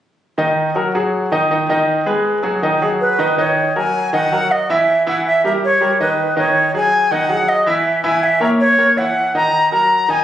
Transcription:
0.38 0.69 D#3 medium
0.38 0.68 D#4 medium
0.38 0.69 D#5 medium
0.75 0.90 F#3 medium
0.75 0.91 F#4 medium
0.75 0.91 A#4 medium
0.95 1.25 F#3 medium
0.95 1.25 F#4 medium
0.95 1.25 G#4 medium
1.32 1.47 D#3 medium
1.32 1.47 D#4 medium
1.32 1.47 D#5 medium
1.51 1.66 D#3 medium
1.51 1.66 D#4 medium
1.51 1.66 D#5 medium
1.69 2.00 D#3 medium
1.69 2.00 D#4 medium
1.69 2.00 D#5 medium
2.06 2.37 G#3 medium
2.06 2.37 G#4 medium
2.06 2.37 B4 medium
2.43 2.58 F#3 medium
2.43 2.59 F#4 medium
2.43 2.59 G#4 medium
2.63 2.78 D#3 medium
2.63 2.78 D#4 medium
2.63 2.78 D#5 medium
2.82 3.12 F#3 medium
2.82 3.12 F#4 medium
2.82 3.12 G#4 medium
3.01 3.35 B4 medium
3.19 3.34 D#3 medium
3.19 3.34 D#4 medium
3.19 3.34 D#5 medium
3.38 3.68 D#3 medium
3.38 3.68 D#4 medium
3.38 3.73 C#5 medium
3.38 3.69 D#5 medium
3.76 4.06 F#3 medium
3.76 4.06 F#4 medium
3.76 4.06 A#4 medium
3.76 4.11 G#5 medium
4.13 4.28 D#3 medium
4.13 4.28 D#4 medium
4.13 4.28 D#5 medium
4.13 4.53 F#5 medium
4.32 4.62 F#3 medium
4.32 4.62 F#4 medium
4.32 4.62 A#4 medium
4.52 4.73 D#5 medium
4.70 4.99 E3 medium
4.70 5.00 E4 medium
4.70 5.00 E5 medium
4.70 5.07 E5 medium
5.07 5.37 E3 medium
5.07 5.37 E4 medium
5.07 5.37 E5 medium
5.07 5.24 F#5 medium
5.26 5.42 E5 medium
5.44 5.74 G3 medium
5.44 5.74 G4 medium
5.44 5.74 A#4 medium
5.44 5.53 E5 medium
5.65 5.98 C#5 medium
5.81 5.96 G3 medium
5.81 5.96 G4 medium
5.81 5.96 A#4 medium
6.00 6.30 D#3 medium
6.00 6.30 D#4 medium
6.00 6.35 B4 medium
6.00 6.30 D#5 medium
6.36 6.67 D#3 medium
6.36 6.67 D#4 medium
6.36 6.72 C#5 medium
6.36 6.67 D#5 medium
6.74 7.04 F#3 medium
6.74 7.05 F#4 medium
6.74 7.05 G#4 medium
6.74 7.13 G#5 medium
7.11 7.26 D#3 medium
7.11 7.27 D#4 medium
7.11 7.27 D#5 medium
7.11 7.50 F#5 loud
7.29 7.59 F#3 medium
7.29 7.60 F#4 medium
7.29 7.60 G#4 medium
7.49 7.67 D#5 medium
7.66 7.97 E3 medium
7.66 7.97 E4 medium
7.66 7.98 E5 medium
7.66 8.02 E5 medium
8.04 8.34 E3 medium
8.04 8.34 E4 medium
8.04 8.34 E5 medium
8.04 8.25 G#5 medium
8.24 8.42 E5 medium
8.40 8.71 A#3 medium
8.40 8.71 A#4 medium
8.40 8.72 C#5 medium
8.40 8.49 E5 medium
8.60 8.99 C#5 loud
8.78 8.93 A#3 medium
8.78 8.94 A#4 medium
8.78 8.94 C#5 medium
8.97 9.27 E3 medium
8.97 9.27 E4 medium
8.97 9.28 E5 medium
8.97 9.35 F#5 medium
9.35 9.65 D#3 medium
9.35 9.65 D#4 medium
9.35 9.65 D#5 medium
9.35 9.70 A#5 medium
9.72 10.02 F#3 medium
9.72 10.02 F#4 medium
9.72 10.02 A#4 medium
9.72 10.12 A#5 medium
10.08 10.23 D#3 medium
10.08 10.23 D#4 medium
10.08 10.23 D#5 medium
10.08 10.23 G#5 medium

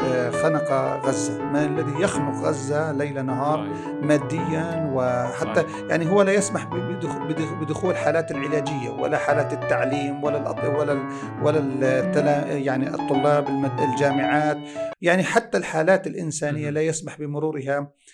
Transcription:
0.00 0.74 E3 medium
0.00 0.32 B3 medium
0.00 0.32 E4 medium
0.00 0.29 G#4 loud
0.33 0.68 D5 loud
0.69 0.86 C#5 medium
0.85 1.03 A4 medium
1.03 1.30 D3 medium
1.03 1.38 E4 medium
1.03 1.38 G#4 medium
1.03 1.40 B4 medium
1.40 1.66 C#3 medium
1.40 1.58 A4 medium
1.57 1.77 F#4 medium
1.76 2.04 B2 medium
1.76 1.96 G#4 medium
1.95 2.15 B4 medium
2.14 2.97 A2 medium
2.14 3.98 C#4 medium
2.14 3.98 E4 medium
2.14 3.28 A4 medium
3.29 3.47 C#3 medium
3.29 3.48 A4 medium
3.48 3.65 D3 medium
3.48 3.67 G#4 medium
3.67 3.84 E3 medium
3.67 3.85 A4 medium
3.85 4.02 D3 medium
3.85 4.03 B4 medium
4.03 4.20 C#3 medium
4.03 4.21 C#5 medium
4.21 4.37 B2 medium
4.21 4.38 B4 medium
4.38 5.12 F#2 medium
4.38 4.72 A4 medium
4.72 5.07 E5 medium
5.07 5.24 D5 medium
5.25 5.41 B4 medium
5.42 6.12 G#2 medium
5.42 5.70 C#5 medium
5.74 6.07 B4 medium
6.06 6.39 D5 medium
6.38 6.62 A2 medium
6.38 6.66 C#5 medium
6.72 6.96 B2 medium
6.72 7.00 B4 medium
7.05 7.29 C#3 medium
7.05 7.21 A4 medium
7.21 7.38 B4 medium
7.37 8.07 A2 medium
7.37 7.85 C#5 medium
7.85 8.02 D5 medium
8.01 8.34 E5 medium
8.34 9.04 C#3 medium
8.34 8.51 C#5 medium
8.50 8.67 E5 medium
8.67 8.99 G#5 medium
8.98 9.15 F#5 medium
9.15 9.31 D5 medium
9.29 9.99 B2 medium
9.29 9.57 E5 medium
9.62 9.78 D5 medium
9.78 9.94 E5 medium
9.93 10.26 F#5 medium
10.25 10.49 A2 medium
10.25 10.58 E5 medium
10.57 10.81 B2 medium
10.57 10.74 D5 medium
10.74 10.90 B4 medium
10.90 11.13 C#3 medium
10.90 11.22 C#5 medium
11.22 11.37 A2 medium
11.37 11.53 B2 medium
11.54 11.69 C#3 medium
11.70 11.85 D3 medium
11.85 12.00 E3 medium
11.85 12.12 D5 medium
12.02 12.17 F#3 medium
12.17 12.52 C#3 medium
12.17 12.98 E5 medium
12.66 12.81 D3 medium
12.82 12.97 E3 medium
12.99 13.14 D3 medium
12.99 13.15 G#5 medium
13.14 13.49 C#3 medium
13.14 13.41 F#5 loud
13.46 13.78 G#5 medium
13.62 13.77 B2 medium
13.78 13.93 A2 medium
13.78 14.05 A5 loud
13.95 14.09 C#3 medium
14.10 14.80 D3 medium
14.10 14.17 F#5 medium
14.17 14.24 E5 medium
14.23 14.67 F#5 medium
14.76 14.91 E5 medium

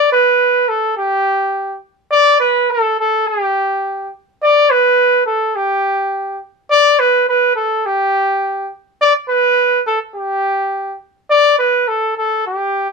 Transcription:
0.12 0.70 B4 medium
0.69 0.97 A4 medium
0.97 1.79 G4 medium
2.11 2.38 D5 loud
2.40 2.72 B4 medium
2.71 2.98 A4 medium
3.00 3.28 A4 medium
3.27 4.12 G4 medium
4.43 4.72 D5 loud
4.70 5.26 B4 loud
5.26 5.57 A4 medium
5.56 6.41 G4 medium
6.71 7.01 D5 loud
7.00 7.27 B4 loud
7.29 7.55 B4 loud
7.56 7.87 A4 medium
7.86 8.71 G4 medium
9.01 9.13 D5 loud
9.29 9.82 B4 loud
9.86 9.99 A4 medium
10.15 10.97 G4 medium
11.30 11.56 D5 loud
11.59 11.89 B4 medium
11.88 12.16 A4 medium
12.17 12.43 A4 medium
12.47 12.92 G4 medium

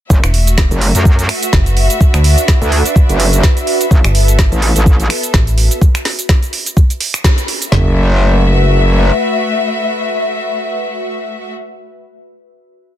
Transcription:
0.10 0.21 F#1 loud
0.10 1.99 A3 medium
0.10 3.87 F#4 medium
0.10 5.82 F#4 medium
0.10 5.78 E5 medium
0.10 kick loud
0.10 cabasa medium
0.24 0.69 E1 medium
0.24 finger snap medium
0.24 closed hi-hat soft
0.24 cabasa soft
0.34 open hi-hat loud
0.47 closed hi-hat medium
0.47 cabasa medium
0.58 kick loud
0.58 snare loud
0.58 cabasa medium
0.71 0.93 F#1 loud
0.71 closed hi-hat soft
0.71 cabasa soft
0.81 5.81 B4 medium
0.81 open hi-hat medium
0.95 1.27 F#2 loud
0.95 5.81 E5 medium
0.95 closed hi-hat medium
0.95 cabasa medium
1.05 kick loud
1.05 cabasa medium
1.19 closed hi-hat medium
1.19 cabasa soft
1.29 finger snap medium
1.29 open hi-hat loud
1.43 closed hi-hat medium
1.43 cabasa medium
1.53 1.88 F#1 loud
1.53 kick loud
1.53 snare loud
1.53 cabasa medium
1.66 closed hi-hat medium
1.66 cabasa soft
1.77 open hi-hat medium
1.90 closed hi-hat medium
1.90 cabasa medium
2.01 3.89 D4 medium
2.01 kick loud
2.01 cabasa medium
2.14 2.36 D2 loud
2.14 finger snap medium
2.14 closed hi-hat soft
2.14 cabasa soft
2.24 open hi-hat loud
2.38 closed hi-hat medium
2.38 cabasa medium
2.48 kick loud
2.48 snare loud
2.48 cabasa medium
2.62 2.83 D2 medium
2.62 closed hi-hat soft
2.62 cabasa soft
2.72 open hi-hat loud
2.86 closed hi-hat medium
2.86 cabasa medium
2.96 kick loud
2.96 cabasa medium
3.09 3.42 F#1 medium
3.09 closed hi-hat medium
3.09 cabasa soft
3.20 open hi-hat loud
3.33 closed hi-hat medium
3.33 cabasa medium
3.43 kick loud
3.43 snare loud
3.43 cabasa medium
3.57 closed hi-hat medium
3.57 cabasa soft
3.67 open hi-hat medium
3.81 closed hi-hat medium
3.81 cabasa medium
3.91 4.02 A1 loud
3.91 5.80 B3 medium
3.91 5.80 A4 medium
3.91 kick loud
3.91 cabasa medium
4.04 4.50 G1 loud
4.04 finger snap medium
4.04 closed hi-hat soft
4.04 cabasa soft
4.15 open hi-hat loud
4.28 closed hi-hat medium
4.28 cabasa medium
4.39 kick loud
4.39 snare loud
4.39 cabasa medium
4.52 4.74 A1 loud
4.52 closed hi-hat soft
4.52 cabasa soft
4.62 open hi-hat loud
4.76 5.08 A1 loud
4.76 closed hi-hat medium
4.76 cabasa medium
4.86 kick loud
4.86 cabasa medium
5.00 closed hi-hat medium
5.00 cabasa soft
5.10 finger snap medium
5.10 open hi-hat loud
5.23 closed hi-hat medium
5.23 cabasa medium
5.34 5.69 A1 loud
5.34 kick loud
5.34 snare loud
5.34 cabasa medium
5.47 closed hi-hat medium
5.47 cabasa soft
5.58 open hi-hat loud
5.71 closed hi-hat medium
5.71 cabasa medium
5.82 kick loud
5.82 cabasa medium
5.95 finger snap medium
5.95 closed hi-hat soft
5.95 cabasa soft
6.05 snare medium
6.05 open hi-hat loud
6.19 closed hi-hat medium
6.19 cabasa medium
6.29 kick loud
6.29 snare loud
6.29 cabasa medium
6.43 closed hi-hat soft
6.43 cabasa soft
6.53 open hi-hat loud
6.66 closed hi-hat medium
6.66 cabasa medium
6.77 kick loud
6.77 cabasa medium
6.90 closed hi-hat medium
6.90 cabasa soft
7.01 open hi-hat loud
7.14 finger snap medium
7.14 closed hi-hat medium
7.14 cabasa medium
7.24 kick loud
7.24 snare loud
7.24 cabasa medium
7.38 closed hi-hat medium
7.38 cabasa soft
7.48 open hi-hat medium
7.62 closed hi-hat medium
7.62 cabasa medium
7.72 9.11 F#1 loud
7.72 11.53 A3 medium
7.72 11.53 F#4 medium
7.72 11.53 E5 medium
7.72 snare loud
7.72 floor tom loud
7.80 11.61 B4 medium
7.88 11.69 E5 medium

